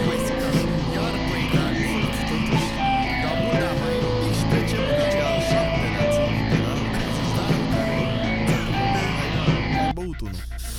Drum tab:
HH |x-x-x-x-x-x-x-x-|x-x-x-x-x-x-x-x-|x-x-x-x-x-x-x-x-|x-x-x-x-x-x-x-x-|
SD |----o-------o---|----o-------o---|----o-------o---|----o-------o--o|
BD |o----------o--o-|o--o-------o--o-|o--o-------o--o-|o--o-------o--o-|

HH |x-x-x-x-x-x-x-x-|
SD |---oo-----o-o---|
BD |o----------o--o-|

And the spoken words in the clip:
mai scap. Ce? Iar, păi, E da. cam mult, totuși. Cam mult, da, mai e un pic și trecem în Deci anul e al nou. chiar. șaptelea, ții minte, da? Că ai zis, Da, la da. fiecare categorie ai Da. mai băut unul.